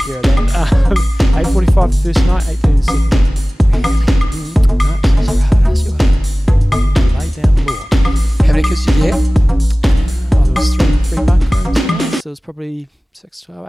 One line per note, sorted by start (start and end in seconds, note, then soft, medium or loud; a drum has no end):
0.00 open hi-hat loud
0.00 high woodblock medium
0.13 closed hi-hat soft
0.24 kick loud
0.24 snare loud
0.24 closed hi-hat medium
0.37 0.70 F#1 medium
0.37 closed hi-hat soft
0.37 high woodblock medium
0.48 open hi-hat loud
0.61 open hi-hat medium
0.72 0.83 A1 loud
0.72 kick loud
0.72 closed hi-hat medium
0.85 1.31 A1 medium
0.85 closed hi-hat soft
0.96 open hi-hat loud
0.96 high woodblock medium
1.20 kick loud
1.20 snare loud
1.20 closed hi-hat medium
1.33 1.42 A1 medium
1.33 closed hi-hat soft
1.44 1.79 A1 loud
1.44 open hi-hat loud
1.57 closed hi-hat soft
1.68 kick loud
1.68 closed hi-hat medium
1.81 2.14 G1 medium
1.81 closed hi-hat soft
1.92 open hi-hat loud
2.05 closed hi-hat soft
2.16 2.62 A1 loud
2.16 kick loud
2.16 snare loud
2.16 closed hi-hat medium
2.29 closed hi-hat soft
2.40 open hi-hat loud
2.64 2.86 A1 loud
2.64 kick loud
2.64 closed hi-hat medium
2.77 closed hi-hat soft
2.88 3.10 A1 loud
2.88 open hi-hat loud
2.88 high woodblock medium
3.12 3.47 G1 loud
3.12 kick loud
3.12 snare loud
3.12 closed hi-hat medium
3.25 closed hi-hat soft
3.36 open hi-hat loud
3.49 closed hi-hat soft
3.60 kick loud
3.60 closed hi-hat medium
3.73 3.82 G1 medium
3.73 snare soft
3.73 closed hi-hat soft
3.84 4.30 A1 medium
3.84 open hi-hat loud
3.84 high woodblock medium
3.97 closed hi-hat soft
4.08 kick loud
4.08 snare loud
4.08 closed hi-hat medium
4.21 closed hi-hat soft
4.21 high woodblock medium
4.32 open hi-hat loud
4.45 open hi-hat medium
4.56 4.67 G1 loud
4.56 kick loud
4.56 closed hi-hat medium
4.69 5.15 G1 loud
4.69 closed hi-hat soft
4.80 open hi-hat loud
4.80 high woodblock medium
5.04 kick loud
5.04 snare loud
5.04 closed hi-hat medium
5.17 5.26 G1 medium
5.17 closed hi-hat soft
5.28 5.63 G1 loud
5.28 open hi-hat loud
5.41 closed hi-hat soft
5.52 kick loud
5.52 closed hi-hat medium
5.65 5.98 D2 medium
5.65 closed hi-hat soft
5.76 open hi-hat loud
5.89 closed hi-hat soft
6.00 6.46 G1 loud
6.00 kick loud
6.00 snare loud
6.00 closed hi-hat medium
6.13 closed hi-hat soft
6.24 open hi-hat loud
6.48 6.70 G2 loud
6.48 kick loud
6.48 closed hi-hat medium
6.61 closed hi-hat medium
6.72 6.94 G1 medium
6.72 open hi-hat loud
6.72 high woodblock medium
6.96 7.31 D2 loud
6.96 kick loud
6.96 snare loud
6.96 closed hi-hat medium
7.09 closed hi-hat soft
7.20 open hi-hat loud
7.33 closed hi-hat medium
7.44 kick loud
7.44 closed hi-hat medium
7.57 snare soft
7.57 closed hi-hat soft
7.68 open hi-hat loud
7.68 high woodblock medium
7.81 closed hi-hat soft
7.92 kick loud
7.92 snare loud
7.92 closed hi-hat medium
8.05 8.38 A1 loud
8.05 closed hi-hat soft
8.05 high woodblock medium
8.16 open hi-hat loud
8.29 open hi-hat medium
8.40 8.51 B1 loud
8.40 kick loud
8.40 closed hi-hat medium
8.53 8.99 B1 medium
8.53 closed hi-hat medium
8.64 open hi-hat loud
8.64 high woodblock medium
8.88 kick loud
8.88 snare loud
8.88 closed hi-hat medium
9.01 9.10 B1 loud
9.01 closed hi-hat soft
9.12 9.47 B1 loud
9.12 open hi-hat loud
9.25 closed hi-hat medium
9.36 kick loud
9.36 closed hi-hat medium
9.49 9.82 A1 loud
9.49 closed hi-hat soft
9.60 open hi-hat loud
9.73 closed hi-hat soft
9.84 10.30 B1 loud
9.84 kick loud
9.84 snare loud
9.84 closed hi-hat medium
9.97 closed hi-hat soft
10.08 open hi-hat loud
10.32 10.54 B1 loud
10.32 kick loud
10.32 closed hi-hat medium
10.45 closed hi-hat medium
10.56 10.78 B1 loud
10.56 open hi-hat loud
10.56 high woodblock medium
10.80 11.15 A1 loud
10.80 kick loud
10.80 snare loud
10.80 closed hi-hat medium
10.93 closed hi-hat soft
11.04 open hi-hat loud
11.17 11.63 B1 medium
11.17 closed hi-hat medium
11.28 kick loud
11.28 closed hi-hat medium
11.41 snare soft
11.41 closed hi-hat soft
11.52 kick medium
11.52 open hi-hat loud
11.52 high woodblock medium
11.65 11.76 A1 loud
11.65 closed hi-hat soft
11.76 snare loud
11.76 closed hi-hat medium
11.89 closed hi-hat soft
11.89 high tom medium
11.89 high woodblock medium
12.00 snare medium
12.00 open hi-hat loud
12.13 snare medium
12.13 open hi-hat medium